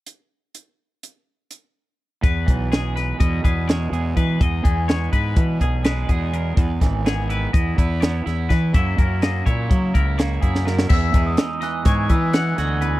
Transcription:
<<
  \new Staff \with { instrumentName = "Glockenspiel" } { \time 9/8 \key e \lydian \tempo 4. = 83 r1 r8 | r1 r8 | r1 r8 | r1 r8 |
r1 r8 | e'''8. dis'''8. fis'''8 gis'''8 e'''8 fis'''8 gis'''4 | }
  \new Staff \with { instrumentName = "Clean electric guitar" } { \time 9/8 \key e \lydian r1 r8 | b'4 gis'8 b'8 dis''8 b'8 cis''4 b'8 | dis''8 gis'8 cis''8 b'4 gis'8 b'8 gis'8 ais'8 | b'4 gis'8 b'8 dis''8 b'8 cis''4 b'8 |
e''8 ais'8 dis''8 cis''4 ais'8 cis''8 gis'8 ais'8 | e''4 r8 dis''8 cis''8 b'8 fis''8 dis''8 b'8 | }
  \new Staff \with { instrumentName = "Clean electric guitar" } { \clef bass \time 9/8 \key e \lydian << { r1 r8 | r4 gis8 b'4 gis'8 gis8 gis'4 | r4 gis8 b'4 gis'8 gis8 gis'4 | r4 b8 e'4 e'8 b8 e'4 |
<fis ais cis' e'>4 ais8 e'4 e'8 ais8 e'4~ | e'8 gis8 dis'4 gis4 gis8 fis'4 | } \\ { r1 r8 | e,8 e4. b,2 e,8 | e,8 e4. b,2 e,8 | e,8 e4. e,2 e,8 |
fis,8 fis4. cis2 fis,8 | e,4. e4 e4. e,8 | } >> }
  \new Staff \with { instrumentName = "Fingered electric bass" } { \clef bass \time 9/8 \key e \lydian r1 r8 | e,8 b,,4. e,8 e,4 e,8 e8 | e,8 e,4 gis,8 e8 b,,4 e,4 | e,8 gis,,4. e,8 e,4 e,8 e8 |
fis,8 fis,4 ais,8 fis8 cis,4 fis,4 | e,8 e,8 r4 gis,8 e4 d,4 | }
  \new DrumStaff \with { instrumentName = "Drums" } \drummode { \time 9/8 hh4 hh4 hh4 hh4. | <hh bd>8 <hh bd>8 <hh sn>8 <hh sn>8 <hh bd>8 <hh bd>8 <hh sn>8 hh8 <hh bd>8 | <hh bd>8 <hh bd>8 <hh sn>8 <hh bd>8 <hh bd>8 <hh bd>8 <hh sn>8 <hh bd>8 hh8 | <hh bd>8 <hh bd sn>8 <hh sn>8 hh8 <hh bd>8 <hh bd>8 <hh sn>8 <hh sn>8 <hh bd sn>8 |
<hh bd>8 <hh bd>8 <hh sn>8 <hh bd>8 <hh bd>8 <hh bd>8 <hh sn>8 <hh bd>16 sn16 sn16 sn16 | <cymc bd>8 <hh bd>8 <hh sn>8 <hh sn>8 <hh bd sn>8 <hh bd>8 <hh sn>8 <hh sn>8 hh8 | }
>>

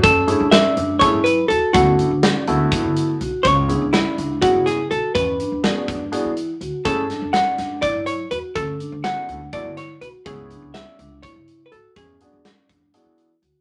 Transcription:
<<
  \new Staff \with { instrumentName = "Hollow-body jazz guitar" } { \time 7/8 \key fis \minor \tempo 4 = 123 a'4 e''4 cis''8 b'8 a'8 | fis'2 r4. | cis''4 e'4 fis'8 gis'8 a'8 | b'2 r4. |
a'4 fis''4 d''8 cis''8 b'8 | a'4 fis''4 d''8 cis''8 b'8 | gis'4 e''4 cis''8.~ cis''32 b'32 a'8 | gis'2. r8 | }
  \new Staff \with { instrumentName = "Grand piano" } { \time 7/8 \key fis \minor r8 <a cis' e' gis'>8 r4 <a cis' e' gis'>8 r4 | <a b e' fis'>8 r4 <a b e' fis'>4. r8 | r8 <b cis' e' gis'>8 r4 <b cis' e' gis'>8 r4 | r4 <b d' fis' gis'>8 r8 <b d' fis' gis'>8 r4 |
<a cis' e' gis'>8 r2. | r4 <a b e' fis'>8 r8 <a b e' fis'>8 r4 | <b cis' e' gis'>4. r2 | r8 <b d' fis' gis'>8 r4 <b d' fis' gis'>8 r4 | }
  \new Staff \with { instrumentName = "Vibraphone" } { \time 7/8 \key fis \minor cis'8 d'8 cis'8 d'8 e'4 fis'8 | cis'8 d'8 cis'8 d'8 e'4 fis'8 | cis'8 d'8 cis'8 d'8 e'4 fis'8 | cis'8 d'8 cis'8 d'8 e'4 fis'8 |
cis'8 d'8 cis'8 d'8 e'4 fis'8 | cis'8 d'8 cis'8 d'8 e'4 fis'8 | cis'8 d'8 cis'8 d'8 e'4 fis'8 | cis'8 d'8 cis'8 d'8 e'4 fis'8 | }
  \new Staff \with { instrumentName = "Upright bass" } { \clef bass \time 7/8 \key fis \minor fis,8. fis,8 r16 fis,8 r16 fis8. e,16 r16 | d,8. d,8 r16 d,8 r16 d8. b,,16 r16 | cis,8. r8. cis,8 r16 cis8. b,,16 r16 | e,8. e,8 r16 e,8 r16 e8. d,16 r16 |
fis,8. fis,8 r16 fis,8 r16 fis8. e,16 r16 | d,8. d,8 r16 d,8 r16 d8. b,,16 r16 | cis,8. cis,8 r16 cis,8 r16 cis8. gis,,16 r16 | e,8. e,8 r16 e,8 r16 e8. d,16 r16 | }
  \new DrumStaff \with { instrumentName = "Drums" } \drummode { \time 7/8 <hh bd>8 hh8 <hh sn>8 hh8 <hh bd>8 hh8 hh8 | <hh bd>8 hh8 <hh sn>8 hh8 <hh bd>8 hh8 hh8 | <hh bd>8 hh8 <hh sn>8 hh8 <hh bd>8 <hh sn>8 hh8 | <hh bd>8 hh8 <hh sn>8 <hh bd>8 hh8 hh8 hh8 |
<hh bd>8 <hh sn>8 <hh sn>8 <hh sn>8 <hh bd>8 hh8 hh8 | <hh bd>8 hh8 <hh sn>8 hh8 <hh bd>8 <hh sn>8 hh8 | <hh bd>8 hh8 <hh sn>8 hh8 <hh bd>8 hh8 hh8 | <hh bd>8 hh8 <hh sn>8 <hh bd>8 hh8 hh8 hh8 | }
>>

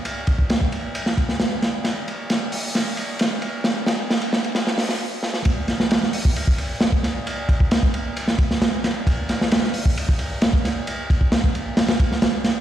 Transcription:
\new DrumStaff \with { instrumentName = "Drums" } \drummode { \time 4/4 \tempo 4 = 133 cymr8 <bd cymr>16 bd16 <cymr sn>16 bd16 cymr8 cymr16 sn16 <bd cymr>16 sn16 <cymr sn>8 <cymr sn>8 | <cymr sn>8 cymr8 <cymr sn>8 hho8 <cymr sn>8 cymr8 <cymr sn>8 cymr8 | <cymr sn>8 <cymr sn>8 <cymr sn>16 cymr16 sn16 cymr16 <cymr sn>16 sn16 <hho sn>16 sn16 r8 sn16 sn16 | <bd cymr>8 <cymr sn>16 sn16 <cymr sn>16 sn16 hho16 bd16 cymr16 bd16 cymr8 <cymr sn>16 bd16 <cymr sn>8 |
cymr8 <bd cymr>16 bd16 <cymr sn>16 bd16 cymr8 cymr16 sn16 <bd cymr>16 sn16 <cymr sn>8 <cymr sn>8 | <bd cymr>8 <cymr sn>16 sn16 <cymr sn>16 sn16 hho16 bd16 cymr16 bd16 cymr8 <cymr sn>16 bd16 <cymr sn>8 | cymr8 <bd cymr>16 bd16 <cymr sn>16 bd16 cymr8 <cymr sn>16 <cymr sn>16 <bd cymr>16 sn16 <cymr sn>8 <cymr sn>8 | }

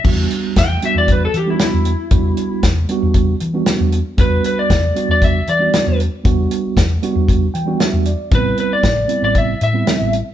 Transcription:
<<
  \new Staff \with { instrumentName = "Electric slide guitar" } { \time 4/4 \key e \minor \tempo 4 = 116 r4 g''8 e''16 d''16 b'16 a'16 g'16 e'16 e'4~ | e'4 r2. | b'8 b'16 d''4 d''16 e''8 d''4 r8 | r1 |
b'8 b'16 d''4 d''16 e''8 e''4 r8 | }
  \new Staff \with { instrumentName = "Tine electric piano" } { \time 4/4 \key e \minor r1 | r1 | r1 | r2 r8 g''8 e''8 d''8 |
r1 | }
  \new Staff \with { instrumentName = "Tine electric piano" } { \time 4/4 \key e \minor <g b d' fis'>4 r8 <g b d' fis'>8. r8 <g b d' fis'>8. r8 | <g b d' fis'>4 r8 <g b d' fis'>8. r8 <g b d' fis'>8. r8 | <g b d' fis'>4 r8 <g b d' fis'>8. r8 <g b d' fis'>8. r8 | <g b d' fis'>4 r8 <g b d' fis'>8. r8 <g b d' fis'>8. r8 |
<g b c' e'>4 r8 <g b c' e'>8. r8 <g b c' e'>8. r8 | }
  \new Staff \with { instrumentName = "Fingered electric bass" } { \clef bass \time 4/4 \key e \minor e,8 r8 e,8 r16 e,8. e8 r16 e,8 r16 | e,8 r8 e,8 r16 e,8. e8 r16 e,8 r16 | e,8 r8 e,8 r16 e,8. e8 r16 e,8 r16 | e,8 r8 e,8 r16 e,8. e8 r16 e,8 r16 |
a,,8 r8 a,,8 r16 a,,8. a,8 r16 a,,8 r16 | }
  \new DrumStaff \with { instrumentName = "Drums" } \drummode { \time 4/4 <cymc bd>8 hh8 <hh bd sn>8 hh8 <hh bd>8 hh8 <hh sn>8 hh8 | <hh bd>8 hh8 <hh bd sn>8 hh8 <hh bd>8 hh8 <hh sn>8 hh8 | <hh bd>8 hh8 <hh bd sn>8 hh8 <hh bd>8 hh8 <hh sn>8 hh8 | <hh bd>8 hh8 <hh bd sn>8 hh8 <hh bd>8 hh8 <hh sn>8 hh8 |
<hh bd>8 hh8 <hh bd sn>8 hh8 <hh bd>8 hh8 <hh sn>8 hh8 | }
>>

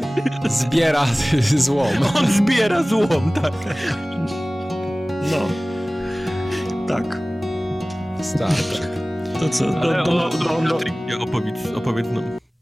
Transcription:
\new Staff \with { instrumentName = "Steel-string acoustic guitar" } { \time 4/4 \key des \major \tempo 4 = 78 <des aes'>8 c'8 des'8 aes'8 f8 des'8 c'8 des'8 | <ges, ges'>8 bes8 des'8 ges'8 ges8 des'8 bes8 des'8 | <ges, ges'>8 bes8 ees'8 ges'8 ges8 ees'8 bes8 ees'8 | <ces ges'>8 bes8 des'16 ees'16 ges'8 ges8 ees'8 bes8 ees'8 | }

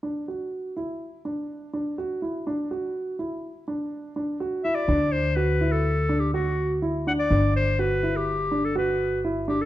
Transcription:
<<
  \new Staff \with { instrumentName = "Clarinet" } { \time 5/4 \key d \mixolydian \tempo 4 = 124 r1 r4 | r1 r8 e''16 d''16~ | d''8 c''8 b'8. a'4 g'16 fis'4 r8 fis''16 d''16~ | d''8 c''8 b'8. g'4 a'16 b'4 r8 g'16 a'16 | }
  \new Staff \with { instrumentName = "Grand piano" } { \time 5/4 \key d \mixolydian d'8 fis'4 e'4 d'4 d'8 fis'8 e'8 | d'8 fis'4 e'4 d'4 d'8 fis'8 e'8 | d'4 fis'8 e'4 d'8 fis'4 e'8 d'8 | d'4 fis'8 e'4 d'8 fis'4 e'8 d'8 | }
  \new Staff \with { instrumentName = "Upright bass" } { \clef bass \time 5/4 \key d \mixolydian r1 r4 | r1 r4 | d,1~ d,4 | g,,1~ g,,4 | }
>>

